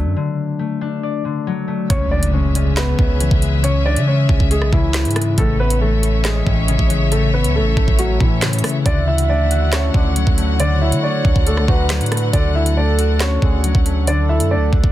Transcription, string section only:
1.90 5.34 C#3 medium
1.90 5.34 C#4 medium
1.90 5.34 G#4 medium
1.90 5.34 E5 medium
5.38 8.82 C#4 medium
5.38 14.91 E4 medium
5.38 8.82 C#5 medium
5.38 8.82 E5 medium
8.86 14.91 D3 medium
8.86 14.91 F#4 medium
8.86 14.91 F#5 loud

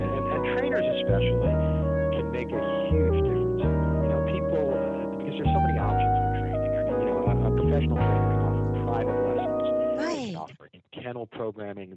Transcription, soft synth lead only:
0.00 0.38 C#5 medium
0.36 0.72 B4 loud
0.73 0.92 D#5 medium
0.91 1.11 C#5 medium
1.09 1.48 B4 loud
1.46 1.81 D#5 loud
1.82 2.20 C#5 loud
2.18 2.54 A#4 medium
2.55 2.88 C#5 medium
2.91 3.11 A#4 medium
3.09 3.30 G4 medium
3.28 3.65 F#4 medium
3.64 3.92 A#4 medium
3.93 4.02 D#5 medium
4.01 5.08 C#5 loud
5.45 5.82 G5 loud
5.81 6.55 F#5 loud
6.53 6.91 D#5 medium
6.89 7.28 B4 loud
7.27 7.43 G#4 medium
7.44 7.77 G#4 medium
8.72 9.39 B4 medium
9.38 9.47 F#5 medium
9.45 10.14 D#5 loud

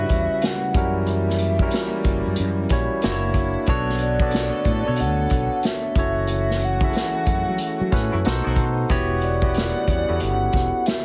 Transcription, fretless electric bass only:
0.11 0.26 E2 medium
0.75 1.68 F#2 medium
2.06 2.21 F#1 medium
2.27 2.36 F#2 medium
2.39 2.64 F#2 loud
2.71 2.87 A#1 medium
3.05 3.55 F#1 loud
3.68 4.49 B1 loud
4.66 4.82 A2 medium
4.88 5.02 B2 medium
5.00 5.25 D2 medium
5.32 5.47 B1 medium
5.97 6.89 F#1 medium
7.28 7.43 F#2 medium
7.48 7.57 F#3 medium
7.81 7.90 F#3 medium
7.93 8.09 A2 medium
8.13 8.23 F#2 medium
8.26 8.41 B1 medium
8.46 8.55 B1 medium
8.57 8.83 B2 medium
8.91 9.71 E1 medium
9.89 10.04 E2 medium
10.09 10.18 E2 medium
10.22 10.47 G1 medium
10.55 10.70 E1 medium

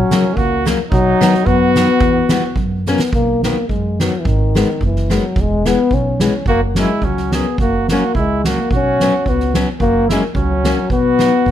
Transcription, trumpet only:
0.00 0.38 C#4 medium
0.36 0.66 F#4 medium
0.91 1.48 D#4 medium
1.46 2.56 F#4 loud
6.47 6.61 F#4 medium
6.79 7.05 E4 medium
7.04 7.34 C#4 medium
7.33 7.59 G#4 medium
7.59 7.87 F#4 medium
7.89 8.14 F#4 medium
8.15 8.43 E4 medium
8.44 8.69 F#4 medium
8.72 9.27 F#4 medium
9.27 9.56 F#4 medium
9.81 10.08 F#4 medium
10.08 10.20 E4 medium
10.36 10.87 C#4 medium
10.92 11.51 F#4 medium

